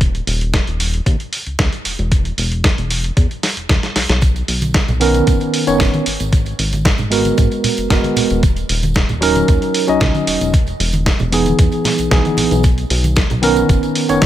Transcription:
Already playing: D#1
0.01 kick, closed hi-hat
0.15 closed hi-hat
0.27 D#1, open hi-hat
0.41 closed hi-hat
0.54 kick, snare, closed hi-hat
0.67 D#1, closed hi-hat
0.80 open hi-hat
0.94 closed hi-hat
1.06 D#2, kick, closed hi-hat
1.20 closed hi-hat
1.33 open hi-hat
1.47 C#2, closed hi-hat
1.59 C#2, kick, snare, closed hi-hat
1.73 closed hi-hat
1.85 E1, open hi-hat
1.99 E1, closed hi-hat
2.12 kick, closed hi-hat
2.25 closed hi-hat
2.38 E1, open hi-hat
2.52 closed hi-hat
2.64 kick, snare, closed hi-hat
2.78 E1, closed hi-hat
2.90 open hi-hat
3.04 closed hi-hat
3.17 E2, kick, closed hi-hat
3.31 closed hi-hat
3.43 snare, open hi-hat
3.57 E1, closed hi-hat
3.69 E1, kick, snare, closed hi-hat
3.83 snare, closed hi-hat
3.96 B1, snare, open hi-hat
4.09 B1, snare, closed hi-hat
4.21 kick, closed hi-hat, tambourine
4.36 closed hi-hat, tambourine
4.48 B1, open hi-hat
4.62 closed hi-hat, tambourine, high conga
4.74 kick, snare, closed hi-hat, tambourine
4.88 B1, closed hi-hat, tambourine, low conga
5.00 D#3 B3 C#4 A#4, open hi-hat
5.14 closed hi-hat, tambourine, high conga
5.27 F#1, kick, closed hi-hat, tambourine
5.40 closed hi-hat, tambourine
5.54 open hi-hat
5.67 F#1 D#3 B3 C#4 C#5, closed hi-hat, tambourine
5.78 F#1, kick, snare, closed hi-hat, tambourine, low conga
5.93 closed hi-hat, tambourine, high conga
6.06 G#1, open hi-hat
6.20 G#1, closed hi-hat, tambourine
6.33 kick, closed hi-hat, tambourine
6.46 closed hi-hat, tambourine
6.59 G#1, open hi-hat
6.72 closed hi-hat, tambourine, high conga
6.85 kick, snare, closed hi-hat, tambourine
6.98 G#1, closed hi-hat, tambourine, low conga
7.10 G#3 B3 F#4 A#4, open hi-hat
7.25 closed hi-hat, tambourine, high conga
7.37 G#2, kick, closed hi-hat, tambourine
7.51 closed hi-hat, tambourine
7.64 open hi-hat, low conga
7.77 F#1, closed hi-hat, tambourine
7.90 F#1 G#3 B3 F#4 A#4, kick, snare, closed hi-hat, tambourine
8.04 closed hi-hat, tambourine, high conga
8.16 D#1, open hi-hat, low conga
8.30 D#1, closed hi-hat, tambourine
8.43 kick, closed hi-hat, tambourine
8.56 closed hi-hat, tambourine
8.69 D#1, open hi-hat
8.83 closed hi-hat, tambourine, high conga
8.94 kick, snare, closed hi-hat, tambourine
9.09 D#1, closed hi-hat, tambourine, low conga
9.21 F#3 C#4 D#4 A#4, open hi-hat
9.35 closed hi-hat, tambourine, high conga
9.48 D#2, kick, closed hi-hat, tambourine
9.62 closed hi-hat, tambourine
9.74 open hi-hat
9.87 C#2 F#3 C#4 D#4 D#5, closed hi-hat, tambourine
10.00 C#2, kick, snare, closed hi-hat, tambourine, low conga
10.14 closed hi-hat, tambourine, high conga
10.27 E1, open hi-hat
10.41 E1, closed hi-hat, tambourine
10.54 kick, closed hi-hat, tambourine
10.67 closed hi-hat, tambourine
10.80 E1, open hi-hat
10.92 closed hi-hat, tambourine, high conga
11.06 kick, snare, closed hi-hat, tambourine
11.19 E1, closed hi-hat, tambourine, low conga
11.31 E3 B3 D#4 G#4, open hi-hat
11.46 closed hi-hat, tambourine, high conga
11.59 E2, kick, closed hi-hat, tambourine
11.72 closed hi-hat, tambourine
11.84 snare, open hi-hat, low conga
11.98 B1, closed hi-hat, tambourine
12.11 B1 E3 B3 D#4 G#4, kick, snare, closed hi-hat, tambourine
12.25 closed hi-hat, tambourine, high conga
12.37 B1, open hi-hat, low conga
12.51 B1, closed hi-hat, tambourine
12.63 kick, closed hi-hat, tambourine
12.78 closed hi-hat, tambourine
12.90 B1, open hi-hat
13.04 closed hi-hat, tambourine, high conga
13.16 kick, snare, closed hi-hat, tambourine
13.30 B1, closed hi-hat, tambourine, low conga
13.42 D#3 B3 C#4 A#4, open hi-hat
13.56 closed hi-hat, tambourine, high conga
13.69 F#1, kick, closed hi-hat, tambourine
13.83 closed hi-hat, tambourine
13.95 open hi-hat
14.09 F#1 D#3 B3 C#4 C#5, closed hi-hat, tambourine
14.21 F#1, kick, snare, closed hi-hat, tambourine, low conga

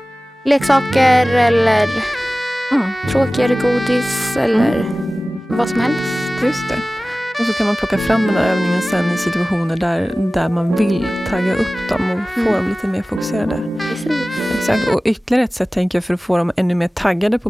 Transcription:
0.59 D3 G3 C4 F4 A4
0.90 G2 C#3 F#3 B3 E4 A4 B4
1.23 C#5
1.53 D5
2.15 B4
2.76 F#4
3.03 G2 C#3 F#3 B3 E4 A4
3.32 C#3 G3 F#4
3.36 B3 D#4 G4 A4
3.44 E4
4.57 E3 F#3 G3 A#3 C#4
5.49 E3 G3 A#3 C#4 F#4
5.79 C#3 F#3 B3 E4 A4
6.43 A4
7.00 A#4
7.04 B4
7.35 D5
7.94 C#3 F#3 B3 E4 A4 C#5
8.24 F#3 A3 D4 E4 A4 C5
8.32 A#3
8.88 D5
10.10 F#4 D5
10.40 A#4 F#5
10.59 E5
10.69 F#3 B3 E4 A4 C#5
11.00 F#3 B3 E4 A4 C#5
11.34 B4
11.54 C#5
11.74 B4
11.95 A4
12.15 F#4
13.14 E3 A3 D4 G4 C5
13.45 E3 A3 D4 G4 C5
13.80 G4
14.09 B4
14.28 C5
14.36 F#3 B3 E4 A4 B4 D5
14.71 C5
14.89 A4

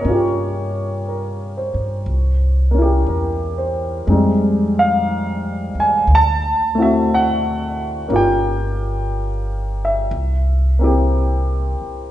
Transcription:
Already playing: C#5
0.01 G2 A#3 C#4
0.08 F4 G4
1.08 A#4
1.57 C5
1.74 G2
2.06 C2
2.71 A#3 C#4
2.78 E4 G4
3.07 E2 A#4
3.58 C5
4.07 F2 G#3 C4 D#4
4.12 G3
4.79 F5
5.75 D#2
5.80 G#5
6.07 D2
6.15 A5
6.75 A3 C4 E4
6.80 F#4 E5
7.14 F#5
8.08 G1 A#3 C#4 F4
8.13 G4 G5
9.85 E5
10.11 C2
10.79 A#3 C4 E4
10.84 G4
11.82 muted upright bass stroke

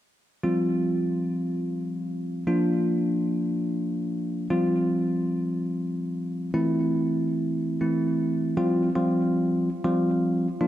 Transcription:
0.43 F3 G3 C4 F4
2.47 F3 A#3 D4 F4
4.50 F3 G3 C4 F4
6.54 E3 A3 C4 E4
7.81 E3 A3 C4 E4
8.57 F3 G3 C4 F4
8.95 F3 G3 C4 F4
9.84 F3 G3 C4 F4
10.61 F3 A#3 D4 F4

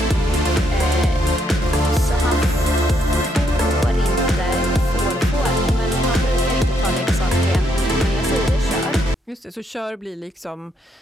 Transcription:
Already playing: A3
0.10 D2 D3 F3 D4 F4 A4, kick, closed hi-hat
0.34 open hi-hat
0.45 D2 D4 F4 C5, closed hi-hat
0.57 kick, snare, closed hi-hat
0.80 cross-stick, open hi-hat
0.92 closed hi-hat
1.04 kick, closed hi-hat
1.27 open hi-hat
1.38 closed hi-hat
1.50 kick, snare, closed hi-hat
1.62 D2 D4 F4 C5
1.73 D2 D4 F4 A4, cross-stick, open hi-hat
1.85 closed hi-hat
1.97 D2 D4 F4 A4 E5, kick, closed hi-hat
2.08 open hi-hat
2.20 open hi-hat
2.31 D2 D4 F4 C5, closed hi-hat
2.43 kick, snare, closed hi-hat
2.66 open hi-hat
2.78 closed hi-hat
2.89 kick, closed hi-hat
3.01 closed hi-hat
3.13 open hi-hat
3.24 snare, closed hi-hat
3.36 kick, snare, closed hi-hat
3.48 D2 D4 F4 C5, closed hi-hat
3.59 D2 D4 F4 A4, cross-stick, open hi-hat
3.71 closed hi-hat
3.83 F1 C3 F3 A3 C4 F4 A4, kick, closed hi-hat
4.06 open hi-hat
4.17 F1 C4 F4 C5, closed hi-hat
4.29 kick, snare, closed hi-hat
4.52 cross-stick, open hi-hat
4.64 closed hi-hat
4.76 kick, closed hi-hat
4.99 open hi-hat
5.10 closed hi-hat
5.22 kick, snare, closed hi-hat
5.34 F1 C4 F4 C5
5.45 F1 C4 F4 A4, cross-stick, open hi-hat
5.57 closed hi-hat
5.68 F1 C4 F4 A4 E5, kick, closed hi-hat
5.92 open hi-hat
6.03 F1 C4 F4 C5, closed hi-hat
6.15 kick, snare, closed hi-hat
6.38 open hi-hat
6.50 closed hi-hat
6.62 kick, closed hi-hat
6.85 open hi-hat
6.96 snare, closed hi-hat
7.08 kick, snare, closed hi-hat
7.20 F1 C4 F4 C5
7.31 F2 C4 F4 A4, cross-stick, open hi-hat
7.43 closed hi-hat
7.55 E1 E3 G3 C4 E4 G4, kick, closed hi-hat
7.78 open hi-hat
7.90 E1 C4 E4 A4, closed hi-hat
8.01 kick, snare, closed hi-hat
8.24 cross-stick, open hi-hat
8.36 closed hi-hat
8.48 kick, closed hi-hat
8.71 open hi-hat
8.83 closed hi-hat
8.94 kick, snare, closed hi-hat
9.06 E1 C4 E4 A4

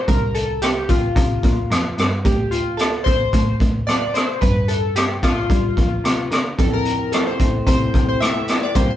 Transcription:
0.08 C2 A#4, kick, closed hi-hat
0.35 A4, closed hi-hat
0.62 G4, cross-stick, closed hi-hat
0.89 F4, kick, closed hi-hat
1.16 C3, kick, closed hi-hat
1.43 A#2, kick, closed hi-hat
1.70 F2, cross-stick, closed hi-hat
1.98 G2, cross-stick, closed hi-hat
2.25 D2 G4, kick, closed hi-hat
2.51 F4, closed hi-hat
2.77 A4, cross-stick, closed hi-hat
3.04 C5, kick, closed hi-hat
3.33 A2, kick, closed hi-hat
3.60 A2, kick, closed hi-hat
3.87 D5, cross-stick, closed hi-hat
4.14 C5, cross-stick, closed hi-hat
4.41 G2 B4, kick, closed hi-hat
4.68 A4, closed hi-hat
4.96 G4, cross-stick, closed hi-hat
5.23 F4, kick, cross-stick, closed hi-hat
5.50 G3, kick, closed hi-hat
5.77 F3, kick, closed hi-hat
6.04 C3, cross-stick, closed hi-hat
6.31 D3, cross-stick, closed hi-hat
6.58 F2 C3 E3 C4 A4, kick, closed hi-hat
6.73 A#4
6.85 closed hi-hat
7.12 A4, cross-stick, closed hi-hat
7.27 C5
7.39 E3 A3 C4, kick, closed hi-hat
7.66 C3 E3 A3 C4 C5, kick, closed hi-hat
7.94 C3, kick, closed hi-hat
8.09 C5
8.20 C3 E3 A3 C4 E5, cross-stick, closed hi-hat
8.48 cross-stick, closed hi-hat
8.63 D5
8.74 C2 C3 F3 A#3 F4 G4 C5, kick, closed hi-hat
8.90 C5

